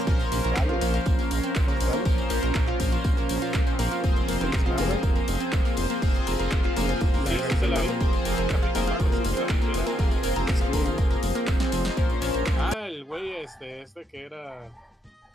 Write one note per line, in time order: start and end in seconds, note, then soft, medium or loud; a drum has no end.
0.00 4.00 C#4 medium
0.00 4.00 A#4 medium
0.07 0.24 A#1 loud
0.07 0.79 F3 loud
0.07 0.14 A#3 loud
0.07 0.79 C#4 medium
0.07 0.14 A#4 medium
0.07 0.78 A#4 medium
0.07 0.79 C5 loud
0.07 kick loud
0.07 closed hi-hat medium
0.07 tambourine medium
0.20 closed hi-hat soft
0.20 tambourine soft
0.32 0.41 A#1 medium
0.32 0.38 A#3 medium
0.32 0.38 A#4 medium
0.32 open hi-hat loud
0.32 tambourine loud
0.44 0.53 A#1 medium
0.44 0.48 A#4 medium
0.44 0.48 A#5 medium
0.44 closed hi-hat medium
0.44 tambourine soft
0.56 0.74 A#1 medium
0.56 0.63 A#3 medium
0.56 0.63 A#4 medium
0.56 kick loud
0.56 clap loud
0.56 closed hi-hat medium
0.56 tambourine medium
0.69 0.76 F4 loud
0.69 0.76 F5 medium
0.69 closed hi-hat soft
0.81 0.99 A#1 loud
0.81 2.02 F3 medium
0.81 0.91 A#3 loud
0.81 2.02 C#4 medium
0.81 0.91 A#4 medium
0.81 2.02 A#4 medium
0.81 2.02 C5 medium
0.81 open hi-hat loud
0.81 tambourine loud
0.94 0.98 F4 medium
0.94 0.98 F5 medium
0.94 closed hi-hat soft
0.94 tambourine soft
1.06 1.24 A#1 medium
1.06 1.13 A#3 loud
1.06 1.13 A#4 medium
1.06 kick loud
1.06 closed hi-hat medium
1.06 tambourine medium
1.19 1.25 A#3 loud
1.19 1.25 A#4 medium
1.19 closed hi-hat soft
1.19 tambourine soft
1.31 1.40 A#1 loud
1.31 open hi-hat loud
1.31 tambourine medium
1.43 1.47 C4 medium
1.43 1.47 C5 medium
1.43 closed hi-hat medium
1.43 tambourine soft
1.56 1.65 A#1 medium
1.56 1.62 A#3 medium
1.56 1.62 A#4 medium
1.56 kick loud
1.56 clap loud
1.56 closed hi-hat medium
1.56 tambourine medium
1.68 1.75 A#3 loud
1.68 1.75 A#4 medium
1.68 closed hi-hat soft
1.68 tambourine soft
1.80 1.89 A#1 medium
1.80 open hi-hat loud
1.80 tambourine medium
1.93 1.97 A#3 loud
1.93 1.97 A#4 medium
1.93 closed hi-hat soft
1.93 tambourine soft
2.05 2.23 A#1 loud
2.05 2.77 F3 loud
2.05 2.12 A#3 loud
2.05 2.77 C#4 medium
2.05 2.12 A#4 medium
2.05 2.77 A#4 medium
2.05 2.77 C5 loud
2.05 kick loud
2.05 closed hi-hat medium
2.05 tambourine medium
2.18 closed hi-hat soft
2.18 tambourine soft
2.30 2.39 A#1 medium
2.30 2.37 A#3 medium
2.30 2.37 A#4 medium
2.30 open hi-hat loud
2.30 tambourine loud
2.42 2.51 A#1 medium
2.42 2.47 A#4 medium
2.42 2.47 A#5 medium
2.42 closed hi-hat medium
2.42 tambourine soft
2.55 2.72 A#1 medium
2.55 2.61 A#3 medium
2.55 2.61 A#4 medium
2.55 kick loud
2.55 clap loud
2.55 closed hi-hat medium
2.55 tambourine medium
2.67 2.74 F4 loud
2.67 2.74 F5 medium
2.67 clap soft
2.67 closed hi-hat soft
2.80 2.97 A#1 loud
2.80 4.01 F3 medium
2.80 2.90 A#3 loud
2.80 4.01 C#4 medium
2.80 2.90 A#4 medium
2.80 4.01 A#4 medium
2.80 4.01 C5 medium
2.80 kick medium
2.80 open hi-hat loud
2.80 tambourine loud
2.92 2.96 F4 medium
2.92 2.96 F5 medium
2.92 closed hi-hat soft
2.92 tambourine soft
3.04 3.22 A#1 medium
3.04 3.11 A#3 loud
3.04 3.11 A#4 medium
3.04 kick loud
3.04 closed hi-hat medium
3.04 tambourine medium
3.17 3.24 A#3 loud
3.17 3.24 A#4 medium
3.17 closed hi-hat soft
3.17 tambourine soft
3.29 3.38 A#1 loud
3.29 open hi-hat loud
3.29 tambourine loud
3.42 3.48 F4 loud
3.42 3.48 F5 medium
3.42 closed hi-hat soft
3.42 tambourine soft
3.54 3.63 A#1 medium
3.54 3.58 A#3 medium
3.54 3.58 A#4 medium
3.54 kick loud
3.54 clap loud
3.54 closed hi-hat medium
3.54 tambourine medium
3.66 3.73 C4 loud
3.66 3.73 C5 medium
3.66 closed hi-hat soft
3.66 tambourine soft
3.79 3.88 A#1 medium
3.79 3.89 A#3 loud
3.79 3.89 A#4 medium
3.79 open hi-hat loud
3.79 tambourine medium
3.91 4.01 F4 medium
3.91 4.01 F5 medium
3.91 closed hi-hat soft
3.91 tambourine soft
4.04 4.21 F1 loud
4.04 4.75 F3 loud
4.04 4.10 A#3 loud
4.04 4.75 C4 medium
4.04 11.93 F4 medium
4.04 11.93 G#4 medium
4.04 4.75 G#4 medium
4.04 4.10 A#4 medium
4.04 11.93 C5 medium
4.04 4.75 C5 loud
4.04 kick loud
4.04 closed hi-hat medium
4.04 tambourine medium
4.16 closed hi-hat soft
4.16 tambourine soft
4.28 4.37 F1 medium
4.28 4.35 A#3 medium
4.28 4.35 A#4 medium
4.28 open hi-hat loud
4.28 tambourine medium
4.41 4.50 F1 medium
4.41 4.45 A#4 medium
4.41 4.45 A#5 medium
4.41 closed hi-hat medium
4.41 tambourine soft
4.53 4.71 F1 medium
4.53 4.60 A#3 medium
4.53 4.60 A#4 medium
4.53 kick loud
4.53 clap loud
4.53 closed hi-hat medium
4.53 tambourine soft
4.66 4.72 F4 loud
4.66 4.72 F5 medium
4.66 closed hi-hat soft
4.78 4.96 F1 loud
4.78 5.99 F3 medium
4.78 4.88 A#3 loud
4.78 5.99 C4 medium
4.78 5.99 G#4 medium
4.78 4.88 A#4 medium
4.78 5.99 C5 medium
4.78 open hi-hat loud
4.78 tambourine medium
4.91 4.95 F4 medium
4.91 4.95 F5 medium
4.91 closed hi-hat soft
4.91 tambourine soft
5.03 5.20 F1 medium
5.03 5.09 A#3 loud
5.03 5.09 A#4 medium
5.03 kick loud
5.03 closed hi-hat medium
5.03 tambourine medium
5.15 5.22 A#3 loud
5.15 5.22 A#4 medium
5.15 closed hi-hat soft
5.15 tambourine soft
5.28 5.36 F1 loud
5.28 open hi-hat loud
5.28 tambourine medium
5.40 5.44 C4 medium
5.40 5.44 C5 medium
5.40 closed hi-hat soft
5.40 tambourine soft
5.52 5.61 F1 medium
5.52 5.59 A#3 medium
5.52 5.59 A#4 medium
5.52 kick loud
5.52 clap loud
5.52 closed hi-hat soft
5.52 tambourine medium
5.65 5.71 A#3 loud
5.65 5.71 A#4 medium
5.65 closed hi-hat soft
5.65 tambourine soft
5.77 5.86 F1 medium
5.77 open hi-hat loud
5.77 tambourine medium
5.90 5.94 A#3 loud
5.90 5.94 A#4 medium
5.90 closed hi-hat soft
5.90 tambourine soft
6.02 6.20 F1 loud
6.02 6.74 F3 loud
6.02 6.09 A#3 loud
6.02 6.74 C4 medium
6.02 6.74 G#4 medium
6.02 6.09 A#4 medium
6.02 6.74 C5 loud
6.02 kick loud
6.02 closed hi-hat medium
6.02 tambourine soft
6.15 closed hi-hat soft
6.15 tambourine soft
6.27 6.36 F1 medium
6.27 6.33 A#3 medium
6.27 6.33 A#4 medium
6.27 open hi-hat loud
6.27 tambourine medium
6.39 6.48 F1 medium
6.39 6.43 A#4 medium
6.39 6.43 A#5 medium
6.39 closed hi-hat medium
6.39 tambourine soft
6.51 6.69 F1 medium
6.51 6.58 A#3 medium
6.51 6.58 A#4 medium
6.51 kick loud
6.51 clap loud
6.51 closed hi-hat medium
6.51 tambourine medium
6.64 6.71 F4 loud
6.64 6.71 F5 medium
6.64 clap soft
6.64 closed hi-hat soft
6.76 6.94 F1 loud
6.76 7.98 F3 medium
6.76 6.86 A#3 loud
6.76 7.98 C4 medium
6.76 7.98 G#4 medium
6.76 6.86 A#4 medium
6.76 7.98 C5 medium
6.76 open hi-hat loud
6.76 tambourine loud
6.89 6.93 F4 medium
6.89 6.93 F5 medium
6.89 closed hi-hat medium
6.89 tambourine soft
7.01 7.19 F1 medium
7.01 7.08 A#3 loud
7.01 7.08 A#4 medium
7.01 kick loud
7.01 closed hi-hat medium
7.01 tambourine soft
7.14 7.20 A#3 loud
7.14 7.20 A#4 medium
7.14 closed hi-hat soft
7.14 tambourine soft
7.26 7.35 F1 loud
7.26 open hi-hat loud
7.26 tambourine medium
7.39 7.42 C4 medium
7.39 7.42 C5 medium
7.39 closed hi-hat medium
7.39 tambourine soft
7.51 7.60 F1 medium
7.51 7.57 A#3 medium
7.51 7.57 A#4 medium
7.51 kick loud
7.51 clap loud
7.51 closed hi-hat medium
7.51 tambourine medium
7.63 7.70 A#3 loud
7.63 7.70 A#4 medium
7.63 closed hi-hat soft
7.63 tambourine soft
7.75 7.84 F1 medium
7.75 open hi-hat loud
7.75 tambourine medium
7.88 7.92 A#3 loud
7.88 7.92 A#4 medium
7.88 closed hi-hat medium
7.88 tambourine soft
8.00 8.18 F1 loud
8.00 8.72 F3 loud
8.00 8.07 A#3 loud
8.00 8.72 C4 medium
8.00 8.72 G#4 medium
8.00 8.07 A#4 medium
8.00 8.72 C5 loud
8.00 kick loud
8.00 closed hi-hat medium
8.00 tambourine soft
8.13 closed hi-hat soft
8.13 tambourine soft
8.25 8.34 F1 medium
8.25 8.32 A#3 medium
8.25 8.32 A#4 medium
8.25 open hi-hat loud
8.25 tambourine medium
8.37 8.46 F1 medium
8.37 8.42 A#4 medium
8.37 8.42 A#5 medium
8.37 closed hi-hat medium
8.37 tambourine soft
8.50 8.67 F1 medium
8.50 8.57 A#3 medium
8.50 8.57 A#4 medium
8.50 kick loud
8.50 clap loud
8.50 closed hi-hat medium
8.50 tambourine soft
8.63 8.69 F4 loud
8.63 8.69 F5 medium
8.63 closed hi-hat soft
8.75 8.92 F1 loud
8.75 9.96 F3 medium
8.75 8.85 A#3 loud
8.75 9.96 C4 medium
8.75 9.96 G#4 medium
8.75 8.85 A#4 medium
8.75 9.96 C5 medium
8.75 open hi-hat loud
8.75 tambourine loud
8.87 8.91 F4 medium
8.87 8.91 F5 medium
8.87 closed hi-hat medium
8.87 tambourine soft
9.00 9.17 F1 medium
9.00 9.06 A#3 loud
9.00 9.06 A#4 medium
9.00 kick loud
9.00 closed hi-hat medium
9.00 tambourine soft
9.12 9.19 A#3 loud
9.12 9.19 A#4 medium
9.12 closed hi-hat soft
9.12 tambourine soft
9.24 9.33 F1 loud
9.24 open hi-hat loud
9.24 tambourine medium
9.36 9.41 C4 medium
9.36 9.41 C5 medium
9.36 closed hi-hat medium
9.36 tambourine soft
9.49 9.58 F1 medium
9.49 9.56 A#3 medium
9.49 9.56 A#4 medium
9.49 kick loud
9.49 clap loud
9.49 closed hi-hat medium
9.49 tambourine soft
9.61 9.68 A#3 loud
9.61 9.68 A#4 medium
9.61 closed hi-hat soft
9.61 tambourine soft
9.74 9.83 F1 medium
9.74 open hi-hat loud
9.74 tambourine medium
9.87 9.90 A#3 loud
9.87 9.90 A#4 medium
9.87 closed hi-hat medium
9.87 tambourine soft
9.99 10.16 F1 loud
9.99 10.70 F3 loud
9.99 10.05 A#3 loud
9.99 10.70 C4 medium
9.99 10.70 G#4 medium
9.99 10.05 A#4 medium
9.99 10.70 C5 loud
9.99 kick loud
9.99 closed hi-hat medium
9.99 tambourine soft
10.11 closed hi-hat soft
10.11 tambourine soft
10.23 10.32 F1 medium
10.23 10.30 A#3 medium
10.23 10.30 A#4 medium
10.23 open hi-hat loud
10.23 tambourine medium
10.36 10.45 F1 medium
10.36 10.40 A#4 medium
10.36 10.40 A#5 medium
10.36 closed hi-hat medium
10.36 tambourine soft
10.48 10.66 F1 medium
10.48 10.55 A#3 medium
10.48 10.55 A#4 medium
10.48 kick loud
10.48 clap loud
10.48 closed hi-hat medium
10.48 tambourine medium
10.61 10.67 F4 loud
10.61 10.67 F5 medium
10.61 closed hi-hat soft
10.61 tambourine soft
10.73 10.91 F1 loud
10.73 11.94 F3 medium
10.73 10.83 A#3 loud
10.73 11.94 C4 medium
10.73 11.94 G#4 medium
10.73 10.83 A#4 medium
10.73 11.94 C5 medium
10.73 kick medium
10.73 open hi-hat loud
10.73 tambourine loud
10.86 10.90 F4 medium
10.86 10.90 F5 medium
10.86 closed hi-hat medium
10.86 tambourine soft
10.98 11.15 F1 medium
10.98 11.05 A#3 loud
10.98 11.05 A#4 medium
10.98 kick loud
10.98 closed hi-hat medium
10.98 tambourine soft
11.10 11.17 A#3 loud
11.10 11.17 A#4 medium
11.10 closed hi-hat soft
11.10 tambourine soft
11.23 11.32 F1 loud
11.23 open hi-hat loud
11.23 tambourine medium
11.35 11.45 A#3 loud
11.35 11.45 A#4 medium
11.35 closed hi-hat medium
11.35 tambourine soft
11.47 11.56 F1 medium
11.47 11.57 C4 medium
11.47 11.57 C5 medium
11.47 kick loud
11.47 clap loud
11.47 closed hi-hat medium
11.47 tambourine medium
11.60 11.66 C4 loud
11.60 11.66 C5 medium
11.60 snare medium
11.60 closed hi-hat soft
11.60 tambourine soft
11.72 11.90 F1 medium
11.72 11.76 F3 medium
11.72 11.76 F4 medium
11.72 open hi-hat loud
11.72 tambourine medium
11.85 11.91 D#4 medium
11.85 11.91 D#5 medium
11.85 snare loud
11.85 closed hi-hat medium
11.85 tambourine soft
11.97 12.15 A#1 loud
11.97 12.69 F3 loud
11.97 12.04 A#3 loud
11.97 12.74 C#4 medium
11.97 12.69 C#4 medium
11.97 12.74 A#4 medium
11.97 12.04 A#4 medium
11.97 12.69 A#4 medium
11.97 12.62 C5 loud
11.97 12.69 C5 loud
11.97 12.74 G#5 medium
11.97 12.74 G#6 medium
11.97 kick loud
11.97 closed hi-hat medium
11.97 tambourine medium
12.10 closed hi-hat soft
12.10 tambourine soft
12.22 12.31 A#1 medium
12.22 12.28 C#4 loud
12.22 12.28 C#5 medium
12.22 open hi-hat loud
12.22 tambourine medium
12.34 12.43 A#1 medium
12.34 12.38 A#4 medium
12.34 12.38 A#5 medium
12.34 closed hi-hat medium
12.34 tambourine soft
12.46 12.64 A#1 medium
12.46 12.53 A#3 medium
12.46 12.53 A#4 medium
12.46 kick loud
12.46 clap loud
12.46 closed hi-hat medium
12.46 tambourine medium
12.59 12.66 F4 loud
12.59 12.66 F5 medium
12.59 closed hi-hat soft